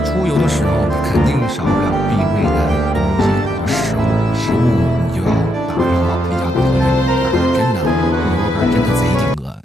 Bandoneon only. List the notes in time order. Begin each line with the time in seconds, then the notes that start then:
Already playing: E4 E5
0.64 D4 D5
0.89 C4 C5
1.16 A#3 A#4
1.41 C4 C5
1.66 D4 D5
1.92 G4 G5
2.18 E4 E5
2.43 F4 F5
2.68 G4 G5
2.95 A#4 A#5
3.19 A4 A5
3.46 G4 G5
3.71 F4 F5
3.98 E4 E5
5.53 D4 D5
5.79 C4 C5
6.04 E4 E5
6.30 F4 F5
6.56 G4 G5
6.80 A4 A5
7.08 A#4 A#5
7.33 C5 C6
7.60 A4 A5
7.86 G#4 G#5
8.12 F#4 F#5
8.38 G#4 G#5
8.61 E4 E5
8.89 D4 D5
9.14 C#4 C#5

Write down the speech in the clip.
出游的时候肯定少不了必备的东西啊，就食物。食物你就要搭上老 T 家的特产牛肉干，真的牛肉干真的贼顶饿。